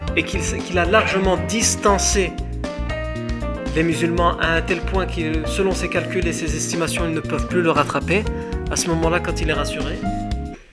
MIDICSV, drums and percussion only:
0, 0, Header, 1, 2, 480
1, 0, Start_track
1, 0, Tempo, 511945
1, 76, Time_signature, 4, 2, 24, 8
1, 9886, End_track
2, 0, Start_track
2, 0, Title_t, "Drums"
2, 70, Note_on_c, 9, 42, 68
2, 71, Note_on_c, 9, 36, 93
2, 164, Note_off_c, 9, 42, 0
2, 165, Note_off_c, 9, 36, 0
2, 202, Note_on_c, 9, 42, 33
2, 296, Note_off_c, 9, 42, 0
2, 312, Note_on_c, 9, 42, 52
2, 313, Note_on_c, 9, 36, 73
2, 406, Note_off_c, 9, 42, 0
2, 407, Note_off_c, 9, 36, 0
2, 445, Note_on_c, 9, 36, 59
2, 445, Note_on_c, 9, 42, 32
2, 538, Note_off_c, 9, 36, 0
2, 539, Note_off_c, 9, 42, 0
2, 552, Note_on_c, 9, 42, 69
2, 553, Note_on_c, 9, 38, 93
2, 646, Note_off_c, 9, 42, 0
2, 647, Note_off_c, 9, 38, 0
2, 794, Note_on_c, 9, 36, 69
2, 795, Note_on_c, 9, 42, 51
2, 888, Note_off_c, 9, 36, 0
2, 889, Note_off_c, 9, 42, 0
2, 931, Note_on_c, 9, 42, 37
2, 1025, Note_off_c, 9, 42, 0
2, 1037, Note_on_c, 9, 42, 75
2, 1131, Note_off_c, 9, 42, 0
2, 1168, Note_on_c, 9, 36, 80
2, 1172, Note_on_c, 9, 42, 36
2, 1262, Note_off_c, 9, 36, 0
2, 1266, Note_off_c, 9, 42, 0
2, 1277, Note_on_c, 9, 42, 56
2, 1370, Note_off_c, 9, 42, 0
2, 1409, Note_on_c, 9, 42, 34
2, 1503, Note_off_c, 9, 42, 0
2, 1515, Note_on_c, 9, 42, 71
2, 1516, Note_on_c, 9, 38, 105
2, 1609, Note_off_c, 9, 42, 0
2, 1610, Note_off_c, 9, 38, 0
2, 1654, Note_on_c, 9, 42, 33
2, 1655, Note_on_c, 9, 38, 30
2, 1748, Note_off_c, 9, 42, 0
2, 1749, Note_off_c, 9, 38, 0
2, 1754, Note_on_c, 9, 46, 64
2, 1847, Note_off_c, 9, 46, 0
2, 1887, Note_on_c, 9, 42, 32
2, 1981, Note_off_c, 9, 42, 0
2, 1988, Note_on_c, 9, 42, 79
2, 1994, Note_on_c, 9, 36, 98
2, 2082, Note_off_c, 9, 42, 0
2, 2088, Note_off_c, 9, 36, 0
2, 2126, Note_on_c, 9, 42, 38
2, 2220, Note_off_c, 9, 42, 0
2, 2232, Note_on_c, 9, 42, 55
2, 2235, Note_on_c, 9, 36, 76
2, 2325, Note_off_c, 9, 42, 0
2, 2329, Note_off_c, 9, 36, 0
2, 2368, Note_on_c, 9, 42, 37
2, 2462, Note_off_c, 9, 42, 0
2, 2475, Note_on_c, 9, 42, 76
2, 2476, Note_on_c, 9, 38, 100
2, 2568, Note_off_c, 9, 42, 0
2, 2569, Note_off_c, 9, 38, 0
2, 2714, Note_on_c, 9, 42, 54
2, 2715, Note_on_c, 9, 36, 71
2, 2808, Note_off_c, 9, 42, 0
2, 2809, Note_off_c, 9, 36, 0
2, 2852, Note_on_c, 9, 42, 37
2, 2946, Note_off_c, 9, 42, 0
2, 2961, Note_on_c, 9, 42, 80
2, 3055, Note_off_c, 9, 42, 0
2, 3084, Note_on_c, 9, 42, 39
2, 3085, Note_on_c, 9, 38, 30
2, 3088, Note_on_c, 9, 36, 77
2, 3178, Note_off_c, 9, 38, 0
2, 3178, Note_off_c, 9, 42, 0
2, 3182, Note_off_c, 9, 36, 0
2, 3192, Note_on_c, 9, 42, 59
2, 3286, Note_off_c, 9, 42, 0
2, 3324, Note_on_c, 9, 42, 38
2, 3418, Note_off_c, 9, 42, 0
2, 3431, Note_on_c, 9, 42, 78
2, 3432, Note_on_c, 9, 38, 105
2, 3525, Note_off_c, 9, 42, 0
2, 3526, Note_off_c, 9, 38, 0
2, 3565, Note_on_c, 9, 42, 36
2, 3566, Note_on_c, 9, 38, 31
2, 3659, Note_off_c, 9, 42, 0
2, 3660, Note_off_c, 9, 38, 0
2, 3667, Note_on_c, 9, 46, 67
2, 3761, Note_off_c, 9, 46, 0
2, 3804, Note_on_c, 9, 42, 35
2, 3898, Note_off_c, 9, 42, 0
2, 3914, Note_on_c, 9, 42, 73
2, 3916, Note_on_c, 9, 36, 99
2, 4007, Note_off_c, 9, 42, 0
2, 4010, Note_off_c, 9, 36, 0
2, 4048, Note_on_c, 9, 42, 36
2, 4142, Note_off_c, 9, 42, 0
2, 4155, Note_on_c, 9, 42, 54
2, 4156, Note_on_c, 9, 36, 75
2, 4248, Note_off_c, 9, 42, 0
2, 4250, Note_off_c, 9, 36, 0
2, 4286, Note_on_c, 9, 42, 32
2, 4287, Note_on_c, 9, 36, 64
2, 4380, Note_off_c, 9, 36, 0
2, 4380, Note_off_c, 9, 42, 0
2, 4395, Note_on_c, 9, 42, 71
2, 4396, Note_on_c, 9, 38, 96
2, 4489, Note_off_c, 9, 42, 0
2, 4490, Note_off_c, 9, 38, 0
2, 4637, Note_on_c, 9, 36, 72
2, 4637, Note_on_c, 9, 42, 50
2, 4730, Note_off_c, 9, 36, 0
2, 4731, Note_off_c, 9, 42, 0
2, 4767, Note_on_c, 9, 42, 35
2, 4861, Note_off_c, 9, 42, 0
2, 4874, Note_on_c, 9, 42, 77
2, 4968, Note_off_c, 9, 42, 0
2, 5008, Note_on_c, 9, 36, 78
2, 5010, Note_on_c, 9, 42, 33
2, 5101, Note_off_c, 9, 36, 0
2, 5103, Note_off_c, 9, 42, 0
2, 5118, Note_on_c, 9, 42, 53
2, 5119, Note_on_c, 9, 38, 30
2, 5212, Note_off_c, 9, 42, 0
2, 5213, Note_off_c, 9, 38, 0
2, 5248, Note_on_c, 9, 42, 35
2, 5342, Note_off_c, 9, 42, 0
2, 5355, Note_on_c, 9, 42, 73
2, 5356, Note_on_c, 9, 38, 105
2, 5449, Note_off_c, 9, 42, 0
2, 5450, Note_off_c, 9, 38, 0
2, 5485, Note_on_c, 9, 42, 35
2, 5579, Note_off_c, 9, 42, 0
2, 5591, Note_on_c, 9, 46, 62
2, 5684, Note_off_c, 9, 46, 0
2, 5721, Note_on_c, 9, 42, 31
2, 5814, Note_off_c, 9, 42, 0
2, 5831, Note_on_c, 9, 49, 88
2, 5835, Note_on_c, 9, 36, 103
2, 5924, Note_off_c, 9, 49, 0
2, 5928, Note_off_c, 9, 36, 0
2, 5968, Note_on_c, 9, 42, 39
2, 6062, Note_off_c, 9, 42, 0
2, 6073, Note_on_c, 9, 42, 58
2, 6076, Note_on_c, 9, 36, 79
2, 6166, Note_off_c, 9, 42, 0
2, 6170, Note_off_c, 9, 36, 0
2, 6208, Note_on_c, 9, 42, 38
2, 6301, Note_off_c, 9, 42, 0
2, 6311, Note_on_c, 9, 42, 82
2, 6312, Note_on_c, 9, 38, 98
2, 6404, Note_off_c, 9, 42, 0
2, 6405, Note_off_c, 9, 38, 0
2, 6450, Note_on_c, 9, 42, 36
2, 6544, Note_off_c, 9, 42, 0
2, 6554, Note_on_c, 9, 36, 71
2, 6554, Note_on_c, 9, 42, 59
2, 6648, Note_off_c, 9, 36, 0
2, 6648, Note_off_c, 9, 42, 0
2, 6687, Note_on_c, 9, 42, 38
2, 6781, Note_off_c, 9, 42, 0
2, 6793, Note_on_c, 9, 42, 81
2, 6887, Note_off_c, 9, 42, 0
2, 6924, Note_on_c, 9, 42, 40
2, 6925, Note_on_c, 9, 38, 33
2, 6926, Note_on_c, 9, 36, 76
2, 7017, Note_off_c, 9, 42, 0
2, 7018, Note_off_c, 9, 38, 0
2, 7020, Note_off_c, 9, 36, 0
2, 7034, Note_on_c, 9, 42, 59
2, 7128, Note_off_c, 9, 42, 0
2, 7164, Note_on_c, 9, 42, 37
2, 7257, Note_off_c, 9, 42, 0
2, 7271, Note_on_c, 9, 42, 82
2, 7272, Note_on_c, 9, 38, 102
2, 7365, Note_off_c, 9, 42, 0
2, 7366, Note_off_c, 9, 38, 0
2, 7403, Note_on_c, 9, 42, 37
2, 7496, Note_off_c, 9, 42, 0
2, 7509, Note_on_c, 9, 46, 66
2, 7603, Note_off_c, 9, 46, 0
2, 7753, Note_on_c, 9, 36, 99
2, 7753, Note_on_c, 9, 42, 81
2, 7846, Note_off_c, 9, 36, 0
2, 7846, Note_off_c, 9, 42, 0
2, 7888, Note_on_c, 9, 42, 36
2, 7982, Note_off_c, 9, 42, 0
2, 7993, Note_on_c, 9, 36, 77
2, 7993, Note_on_c, 9, 42, 55
2, 8087, Note_off_c, 9, 36, 0
2, 8087, Note_off_c, 9, 42, 0
2, 8125, Note_on_c, 9, 36, 66
2, 8128, Note_on_c, 9, 42, 35
2, 8219, Note_off_c, 9, 36, 0
2, 8222, Note_off_c, 9, 42, 0
2, 8238, Note_on_c, 9, 42, 77
2, 8239, Note_on_c, 9, 38, 100
2, 8332, Note_off_c, 9, 42, 0
2, 8333, Note_off_c, 9, 38, 0
2, 8364, Note_on_c, 9, 42, 32
2, 8458, Note_off_c, 9, 42, 0
2, 8466, Note_on_c, 9, 42, 55
2, 8470, Note_on_c, 9, 36, 72
2, 8559, Note_off_c, 9, 42, 0
2, 8564, Note_off_c, 9, 36, 0
2, 8600, Note_on_c, 9, 42, 36
2, 8694, Note_off_c, 9, 42, 0
2, 8706, Note_on_c, 9, 42, 75
2, 8799, Note_off_c, 9, 42, 0
2, 8842, Note_on_c, 9, 36, 82
2, 8936, Note_off_c, 9, 36, 0
2, 8949, Note_on_c, 9, 42, 55
2, 9043, Note_off_c, 9, 42, 0
2, 9082, Note_on_c, 9, 42, 37
2, 9176, Note_off_c, 9, 42, 0
2, 9189, Note_on_c, 9, 42, 77
2, 9190, Note_on_c, 9, 38, 104
2, 9283, Note_off_c, 9, 42, 0
2, 9284, Note_off_c, 9, 38, 0
2, 9323, Note_on_c, 9, 42, 36
2, 9324, Note_on_c, 9, 38, 32
2, 9417, Note_off_c, 9, 38, 0
2, 9417, Note_off_c, 9, 42, 0
2, 9429, Note_on_c, 9, 46, 67
2, 9523, Note_off_c, 9, 46, 0
2, 9562, Note_on_c, 9, 42, 38
2, 9656, Note_off_c, 9, 42, 0
2, 9670, Note_on_c, 9, 42, 79
2, 9671, Note_on_c, 9, 36, 106
2, 9764, Note_off_c, 9, 36, 0
2, 9764, Note_off_c, 9, 42, 0
2, 9802, Note_on_c, 9, 42, 38
2, 9886, Note_off_c, 9, 42, 0
2, 9886, End_track
0, 0, End_of_file